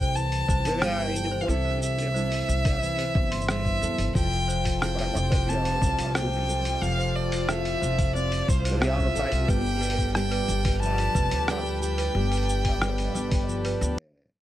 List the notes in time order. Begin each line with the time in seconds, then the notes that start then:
Already playing: C2 C3 G3 E4 A4 G5
0.00 C5
0.15 E3 A5, shaker
0.32 open hi-hat, shaker
0.48 C2 E4 C5, kick, shaker
0.65 G1, open hi-hat, shaker
0.81 G3 C5 G5, cross-stick, shaker
0.99 shaker
1.15 A4, shaker
1.31 C5
1.41 F5
1.48 C2 C3 A4 E5, shaker
1.65 C5
1.82 E5, shaker
1.99 open hi-hat, shaker
2.14 G3 E4 A4 C5, shaker
2.32 open hi-hat, shaker
2.34 open hi-hat
2.36 open hi-hat
2.39 open hi-hat
2.41 open hi-hat
2.44 open hi-hat
2.48 C2 C5, shaker
2.65 kick, open hi-hat, shaker
2.82 E3, shaker
2.98 C5, open hi-hat, shaker
3.15 G1 E4, kick
3.31 C6, open hi-hat
3.41 shaker
3.48 G3 C5 E5, cross-stick, shaker
3.65 kick, shaker
3.81 E2 A4 C5, shaker
3.98 G1, open hi-hat, shaker
4.15 F1 F3 F4 A4 G5, kick, shaker
4.32 shaker
4.48 C5, shaker
4.59 A4
4.65 kick, open hi-hat, shaker
4.81 C4 E4 A4 C5 G5, cross-stick, shaker
4.99 open hi-hat, shaker
5.13 F1 C4, shaker
5.22 G4
5.32 C5, kick, open hi-hat, shaker
5.48 C4 A5, shaker
5.65 C5, open hi-hat, shaker
5.82 C2, kick, shaker
5.98 C2, open hi-hat, shaker
6.15 C4 C5 G5, cross-stick, shaker
6.33 shaker
6.48 A4 C5, shaker
6.65 open hi-hat, shaker
6.82 F1 F3 A4 F5, shaker
6.99 C5, shaker
7.15 D5
7.32 C5, open hi-hat, shaker
7.48 C4 E4 A4 E5, cross-stick, shaker
7.65 open hi-hat, shaker
7.81 F1 C5, shaker
7.98 kick, open hi-hat, shaker
8.14 C4 C5 D5, shaker
8.32 open hi-hat, shaker
8.48 C2 E4 C5, kick, shaker
8.65 C5, open hi-hat, shaker
8.82 C4 E5, cross-stick, shaker
8.98 C5, kick, shaker
9.15 A1 A4, shaker
9.32 C2, open hi-hat, shaker
9.47 G1 G2 G3 G4 B4 G5, kick, shaker
9.66 shaker
9.81 B4, shaker
9.90 open hi-hat
9.98 kick, shaker
10.09 D4
10.15 G3 B3 G4 G5, cross-stick, shaker
10.31 B4, open hi-hat
10.48 G1, shaker
10.65 B4, kick, open hi-hat, shaker
10.80 F3 B4 A5, shaker
10.98 open hi-hat, shaker
11.15 F1 B3 B4, kick, shaker
11.31 D2, open hi-hat, shaker
11.48 G3 B4 G5, cross-stick, shaker
11.66 shaker
11.81 G4 G5, shaker
11.98 B4, open hi-hat, shaker
12.15 G1 G2 G4
12.31 B4, open hi-hat, shaker
12.37 open hi-hat
12.43 open hi-hat
12.49 shaker
12.65 kick, open hi-hat
12.81 G3 B3 G4 B4, cross-stick, shaker
12.98 open hi-hat, shaker
13.15 G1 B4, shaker
13.31 kick, open hi-hat, shaker
13.48 F3, shaker
13.65 B4, open hi-hat, shaker
13.81 D2 B3, shaker